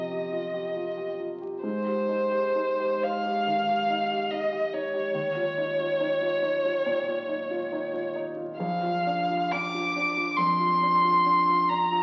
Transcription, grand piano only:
0.00 1.66 F2 soft
0.00 0.24 C3 soft
0.00 0.33 F4 soft
0.00 0.12 G4 soft
0.12 0.46 G4 soft
0.33 0.67 F4 soft
0.54 0.89 G4 soft
0.76 1.11 F4 soft
0.97 1.33 G4 soft
1.20 1.55 F4 soft
1.42 1.64 G4 soft
1.63 3.42 G#2 soft
1.86 2.22 G4 soft
2.09 2.46 D#4 soft
2.31 2.69 G4 soft
2.56 2.93 D#4 soft
2.80 3.16 G4 soft
3.03 3.38 D#4 soft
3.25 3.60 G4 soft
3.47 3.81 D#3 soft
3.69 4.03 G4 soft
3.90 4.24 D#4 soft
4.11 4.45 G4 soft
4.32 4.65 D#4 soft
4.53 4.86 G4 soft
4.74 5.07 D#4 soft
4.94 5.15 G4 soft
5.14 6.81 D#2 soft
5.36 5.70 F4 soft
5.58 5.91 D#4 soft
5.80 6.13 F4 soft
6.01 6.34 D#4 soft
6.22 6.56 F4 soft
6.43 6.77 D#4 soft
6.65 6.99 F4 soft
6.86 7.20 A#2 soft
7.08 7.42 F4 soft
7.29 7.64 D#4 soft
7.51 7.85 F4 soft
7.73 8.07 D#4 soft
7.94 8.28 F4 soft
8.16 8.51 D#4 soft
8.37 8.59 F4 soft
8.60 10.35 A#1 soft
8.83 9.21 F4 soft
9.07 9.44 D4 soft
9.30 9.66 F4 soft
9.53 9.88 D4 soft
9.74 10.09 F4 soft
9.96 10.30 D4 soft
10.17 10.51 F4 soft
10.38 10.73 F2 soft
10.60 10.95 F4 soft
10.82 11.18 D4 soft
11.04 11.40 F4 soft
11.26 11.61 D4 soft
11.49 11.83 F4 soft
11.70 12.02 D4 soft
11.92 12.02 F4 soft

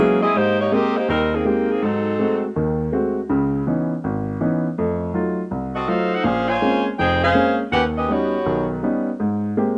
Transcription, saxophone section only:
0.00 0.21 E3 medium
0.00 0.21 A#3 medium
0.00 0.21 C#4 medium
0.00 0.21 G#4 medium
0.23 0.34 C4 medium
0.23 0.34 E4 medium
0.23 0.34 G#4 medium
0.23 0.34 D#5 loud
0.36 0.59 A#3 medium
0.36 0.60 D#4 medium
0.36 0.59 G4 medium
0.36 0.60 C5 medium
0.60 0.71 A#3 medium
0.60 0.71 D#4 medium
0.60 0.71 G4 medium
0.60 0.71 C#5 medium
0.73 0.96 C4 medium
0.73 0.96 G4 medium
0.73 0.96 A#4 medium
0.73 0.96 D#5 medium
0.97 1.09 A#3 medium
0.97 1.08 D#4 medium
0.97 1.09 G4 medium
0.97 1.09 C5 medium
1.09 1.31 G3 medium
1.09 1.31 C4 medium
1.09 1.31 D#4 medium
1.09 1.31 A#4 medium
1.34 1.45 D#3 medium
1.34 1.45 A#3 medium
1.34 1.45 C4 medium
1.34 1.46 G#4 medium
1.46 1.70 D#3 medium
1.46 1.70 A#3 medium
1.46 1.70 C4 medium
1.46 1.70 G4 medium
1.71 1.83 D#3 medium
1.71 1.83 A#3 medium
1.71 1.83 C4 medium
1.71 1.83 G#4 medium
1.84 2.44 F#3 medium
1.84 2.44 C4 medium
1.84 2.44 D#4 medium
1.84 2.44 A4 medium
5.75 5.87 C4 medium
5.75 5.87 F#4 medium
5.75 5.87 A4 medium
5.75 5.87 D#5 medium
5.89 6.12 D#4 medium
5.89 6.12 A4 medium
5.89 6.12 C5 medium
5.89 6.12 F5 medium
6.14 6.25 D#4 medium
6.14 6.25 A4 medium
6.14 6.23 C5 medium
6.14 6.25 F#5 medium
6.24 6.49 C#4 medium
6.24 6.49 G#4 medium
6.24 6.47 C5 medium
6.24 6.48 F5 medium
6.49 6.86 F4 medium
6.49 6.85 C5 medium
6.49 6.85 C#5 medium
6.49 6.86 G#5 loud
6.99 7.21 D#4 medium
6.99 7.21 G#4 medium
6.99 7.21 C5 medium
6.99 7.21 G5 medium
7.24 7.57 C#4 medium
7.24 7.57 G#4 medium
7.24 7.57 C5 medium
7.24 7.57 F5 medium
7.73 7.83 C#4 medium
7.73 7.84 G4 medium
7.73 7.84 B4 medium
7.73 7.83 F#5 loud
7.98 8.09 C#4 medium
7.98 8.09 G4 medium
7.98 8.09 B4 medium
7.98 8.09 D#5 medium
8.11 8.71 B3 medium
8.11 8.71 F#4 medium
8.11 8.71 G4 medium
8.11 8.71 C#5 medium

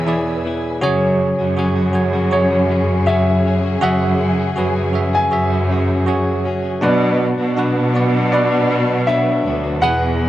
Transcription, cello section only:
0.00 0.41 E2 loud
0.82 1.35 F#2 loud
1.38 3.78 F#2 loud
3.82 4.53 F#2 loud
4.57 5.28 F#2 medium
5.32 6.41 F#2 loud
6.82 7.34 B2 loud
7.38 9.41 B2 loud
9.45 9.82 D2 medium
9.82 10.29 E2 loud

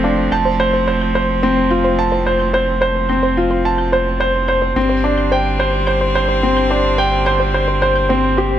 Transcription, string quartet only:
0.00 0.28 D3 medium
0.00 4.72 F3 medium
0.00 4.72 A3 medium
0.00 4.72 C4 medium
0.00 0.28 F4 medium
4.76 8.58 D3 medium
4.76 8.58 G3 medium
4.76 8.58 C4 medium

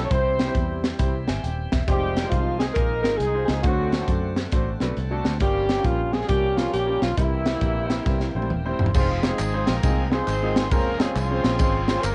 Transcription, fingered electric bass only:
0.11 0.48 C2 medium
0.55 0.93 E2 medium
0.99 1.29 C2 medium
1.28 1.41 G#1 medium
1.43 1.68 D#1 medium
1.73 1.86 E1 medium
1.88 2.25 F1 loud
2.32 2.69 C2 medium
2.76 3.05 A#1 medium
3.05 3.18 G#1 medium
3.20 3.44 C2 medium
3.49 3.62 C#2 loud
3.64 4.02 D2 loud
4.08 4.46 F#2 medium
4.53 4.77 A1 medium
4.81 4.94 B1 medium
4.97 5.21 C2 medium
5.26 5.39 D2 medium
5.41 5.78 G1 loud
5.84 6.22 A#1 medium
6.29 6.67 C2 medium
6.74 6.98 A#1 medium
7.02 7.15 B1 medium
7.18 7.55 C2 loud
7.61 7.99 A#1 medium
8.06 8.31 C2 medium
8.35 8.52 A#1 medium
8.51 8.75 D#1 medium
8.79 8.92 E1 medium
8.95 9.32 F1 loud
9.39 9.64 G#1 medium
9.68 9.81 A#1 medium
9.83 10.21 C2 medium
10.27 10.71 G#1 medium
10.71 11.09 F1 loud
11.16 11.40 C2 loud
11.44 11.57 A#1 loud
11.60 11.98 G#1 medium
12.04 12.15 G1 loud

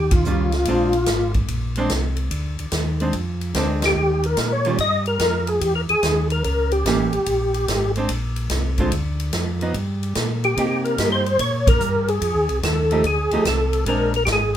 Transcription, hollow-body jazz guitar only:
0.26 0.51 D#3 soft
0.26 0.51 G3 medium
0.26 0.51 C#4 medium
0.26 0.51 F4 medium
0.68 0.92 G#3 medium
0.68 0.92 C4 medium
0.68 0.93 D4 medium
1.77 1.89 G#3 medium
1.77 1.90 C4 medium
1.77 1.90 D4 medium
3.01 3.13 G#3 medium
3.01 3.13 C4 medium
3.01 3.13 D4 medium
3.55 3.80 G#3 medium
3.55 3.80 C4 medium
3.55 3.81 D4 medium
4.65 4.77 D#3 medium
4.65 4.78 G3 medium
4.65 4.78 C#4 medium
4.65 4.78 F4 medium
6.86 7.10 E3 medium
6.86 7.11 A#3 medium
6.86 7.11 C#4 medium
6.86 7.11 G4 medium
7.97 8.08 G#3 medium
7.97 8.08 C4 medium
7.97 8.09 D4 medium
8.79 8.91 D3 medium
8.79 8.91 G#3 medium
8.79 8.91 C4 medium
8.79 8.91 F4 medium
9.62 9.73 F3 medium
9.62 9.73 B3 medium
9.62 9.74 D#4 medium
10.58 10.97 A#3 medium
10.58 10.97 D#4 medium
10.58 10.98 G4 medium
10.99 11.23 A#3 soft
10.99 11.23 D#4 soft
10.99 11.24 G4 medium
12.91 13.03 F3 medium
12.91 13.03 A3 medium
12.91 13.03 D#4 medium
12.91 13.03 G4 medium
13.33 13.44 F3 medium
13.33 13.44 A3 medium
13.33 13.45 D#4 medium
13.33 13.45 G4 medium
13.87 14.11 G#3 medium
13.87 14.12 C4 medium
13.87 14.12 D4 medium

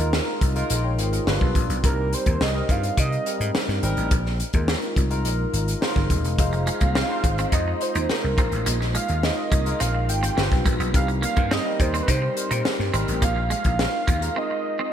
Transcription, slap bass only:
0.00 0.18 D#2 medium
0.42 0.61 C2 medium
0.70 0.98 A#1 medium
0.98 1.18 G#1 medium
1.27 1.37 G1 medium
1.41 1.51 B1 medium
1.55 1.65 A#1 medium
1.69 1.79 B1 medium
1.84 2.13 C2 medium
2.27 2.36 D#2 medium
2.40 2.60 C2 medium
2.69 2.89 G2 medium
2.97 3.17 C3 medium
3.40 3.50 G#2 medium
3.68 3.78 G2 medium
3.83 3.92 G#1 medium
3.97 4.07 A1 medium
4.11 4.41 A#1 loud
4.54 4.73 D#2 medium
4.97 5.25 C2 medium
5.25 5.44 A#1 medium
5.53 5.73 G#1 medium
5.96 6.06 G1 medium
6.10 6.25 D#1 medium
6.25 6.34 E1 medium
6.39 6.68 F1 medium
6.81 7.01 C2 medium
7.24 7.43 G#1 medium
7.52 7.72 F2 medium
7.95 8.05 D#2 medium
8.24 8.34 C2 medium
8.38 8.47 A#1 medium
8.52 8.62 A1 medium
8.66 8.96 A#1 medium
9.09 9.29 D#2 medium
9.52 9.71 C2 medium
9.81 10.09 A#1 medium
10.09 10.28 G#1 medium
10.37 10.47 G1 medium
10.52 10.61 B1 medium
10.66 10.75 A#1 medium
10.80 10.89 B1 medium
10.94 11.24 C2 medium
11.37 11.57 G2 medium
11.80 11.99 D#2 medium
12.08 12.28 C3 medium
12.51 12.61 A#2 medium
12.79 12.89 G2 medium
12.93 13.03 G#1 medium
13.08 13.22 A1 medium
13.22 13.52 A#1 medium
13.65 13.85 A#1 medium
14.08 14.27 D#2 medium

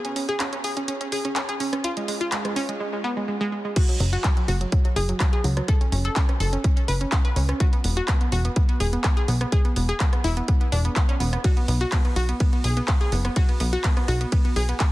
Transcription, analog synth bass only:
4.00 4.17 F#1 medium
4.48 4.65 F#1 medium
4.96 5.13 F#1 medium
5.44 5.61 C#2 medium
5.92 6.09 F#1 medium
6.40 6.57 F#1 medium
6.88 7.05 F#1 medium
7.36 7.53 C#2 medium
7.84 8.01 E1 loud
8.32 8.49 E1 loud
8.80 8.97 E1 medium
9.28 9.45 B1 medium
9.76 9.93 E1 medium
10.24 10.41 E1 medium
10.72 10.89 E1 loud
11.20 11.37 E1 medium
11.68 11.85 B1 loud
12.16 12.33 B1 loud
12.64 12.81 B1 medium
13.12 13.29 F#1 medium
13.60 13.77 B1 medium
14.08 14.25 B1 loud
14.56 14.73 B1 loud

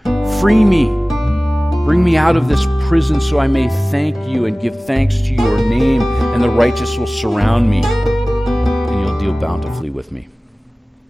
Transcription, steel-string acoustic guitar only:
0.05 0.63 G2 medium
0.05 2.49 B3 medium
0.05 1.09 D4 medium
0.49 1.09 F4 medium
0.67 1.24 D3 medium
1.10 1.70 D4 medium
1.27 1.85 D2 medium
1.72 2.53 F4 medium
1.89 2.29 A2 medium
2.29 2.51 B2 medium
2.51 3.08 C3 medium
2.51 3.13 G4 loud
3.13 3.70 E3 medium
3.13 4.97 G4 medium
3.54 4.95 E4 soft
3.74 4.31 G2 medium
4.15 5.98 G3 soft
4.34 4.92 E3 medium
4.96 5.53 G2 medium
5.38 5.47 G4 medium
5.38 5.58 A#4 medium
5.56 6.14 D3 medium
5.56 5.79 A#4 medium
5.80 5.92 G4 medium
5.80 6.00 A#4 medium
5.98 6.19 B3 soft
5.98 6.20 G4 loud
6.18 6.76 D2 medium
6.18 6.38 B3 medium
6.18 6.39 G4 medium
6.39 6.60 B3 medium
6.39 6.59 G4 medium
6.60 7.42 G4 loud
6.79 7.37 D3 medium
7.41 7.98 G2 medium
7.41 8.45 B3 medium
7.41 7.83 D4 medium
7.83 7.92 G4 medium
7.83 8.04 A#4 medium
8.03 8.60 D3 medium
8.03 8.11 G4 medium
8.03 8.25 A#4 medium
8.26 8.38 G4 medium
8.26 8.46 A#4 medium
8.46 8.64 B3 medium
8.46 8.65 G4 medium
8.63 9.21 D2 medium
8.63 8.85 B3 medium
8.63 8.85 G4 medium
8.87 9.07 B3 medium
8.87 9.06 G4 medium
9.05 9.81 D3 soft
9.05 9.81 G4 medium
9.25 9.65 A2 medium
9.66 9.81 B2 medium

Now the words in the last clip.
Free me. Bring me out of this prison so I may thank you and give thanks to your name, and the righteous will surround me, and you'll deal bountifully with me.